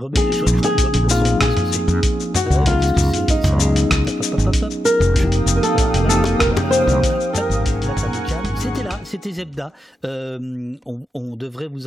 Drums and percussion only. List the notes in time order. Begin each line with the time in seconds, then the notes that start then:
0.16 kick, closed hi-hat, shaker
0.32 closed hi-hat, shaker
0.47 shaker
0.63 closed hi-hat, shaker
0.78 kick, closed hi-hat, shaker
0.94 closed hi-hat, shaker
1.09 shaker
1.25 closed hi-hat, shaker
1.41 kick, cross-stick, closed hi-hat, shaker
1.57 closed hi-hat, mid tom, shaker
1.73 shaker
1.88 shaker
2.03 kick, closed hi-hat, shaker
2.20 shaker
2.34 mid tom, shaker
2.51 shaker
2.66 kick, closed hi-hat, shaker
2.82 closed hi-hat, shaker
2.97 mid tom, shaker
3.13 closed hi-hat, shaker
3.28 kick, closed hi-hat, shaker
3.44 closed hi-hat, mid tom, shaker
3.60 shaker
3.76 closed hi-hat, shaker
3.91 kick, cross-stick, closed hi-hat, shaker
4.07 closed hi-hat, shaker
4.23 shaker
4.39 shaker
4.53 kick, closed hi-hat, shaker
4.71 shaker
4.86 shaker
5.01 mid tom, shaker
5.15 kick, closed hi-hat, shaker
5.32 closed hi-hat, shaker
5.47 shaker
5.63 closed hi-hat, shaker
5.78 kick, closed hi-hat, shaker
5.94 closed hi-hat, shaker
6.10 shaker
6.24 closed hi-hat, high bongo, shaker
6.40 kick, cross-stick, closed hi-hat, shaker
6.57 closed hi-hat, mid tom, high bongo, shaker
6.73 shaker
6.89 shaker
7.03 kick, closed hi-hat, shaker
7.20 shaker
7.35 mid tom, shaker
7.51 shaker
7.65 kick, closed hi-hat, shaker
7.82 closed hi-hat, shaker
7.97 mid tom, shaker
8.13 closed hi-hat, shaker
8.28 kick, closed hi-hat, shaker
8.45 closed hi-hat, mid tom, shaker
8.60 shaker
8.75 closed hi-hat, high bongo, shaker
8.91 kick, cross-stick, closed hi-hat, shaker
9.07 closed hi-hat, shaker
9.22 shaker
9.39 shaker
9.53 kick, closed hi-hat, shaker
9.70 high bongo, shaker
9.85 shaker
10.00 mid tom, shaker